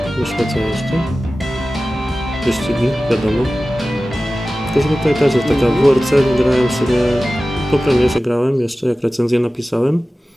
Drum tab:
CC |--------|x-------|--------|x-------|
HH |o-o-o-o-|o-o-o-o-|o-o-o-o-|--o-o-o-|
SD |--o-o---|--o---o-|--o---o-|--o---o-|
T1 |-----o--|--------|--------|--------|
T2 |------o-|--------|--------|--------|
FT |-------o|--------|--------|--------|
BD |---o----|o--oo--o|---oo---|o--oo---|

CC |--------|x-------|
HH |o-o-o-o-|o-o-o-o-|
SD |o-ooo-oo|--o---o-|
T1 |--------|--------|
T2 |--------|--------|
FT |--------|--------|
BD |o---o---|oo-oo--o|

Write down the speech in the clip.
Myślę co jeszcze. Wyścigi, wiadomo. Tylko, że tutaj też jest taka WRC, nie grałem w sumie, po premierze grałem jeszcze, jak recenzję napisałem.